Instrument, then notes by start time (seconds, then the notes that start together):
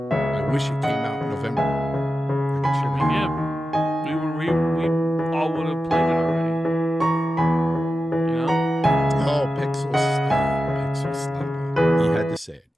grand piano
Already playing: B2
0.11 C#2 C#3 C#5 E5
0.48 C#3
0.83 C#3 D#5 F#5
1.21 C#3
1.57 C#2 C#3 E5 G#5
1.94 C#3
2.29 C#3
2.64 C#3 G#5 B5
3.00 D#2 D#3 G#5 C6
3.37 D#3
3.73 D#3 D#5 G#5
4.11 D#3
4.48 E2 E3
4.83 E3
5.19 E3
5.55 E3
5.91 E2 E3 E5 G#5
6.28 E3
6.65 E3
7.00 E3 A#5 C#6
7.37 E2 E3 G#5 B5
7.75 E3
8.12 E3
8.48 E3 F#5 A#5
8.84 C#2 C#3 E5 G#5
9.21 C#3
9.58 C#3
9.94 C#3 D#5 F#5
10.30 C#2 C#3 E5 G#5
10.68 C#3
11.04 C#3
11.40 C#3
11.76 E2 E3 G#4 B4
12.15 E3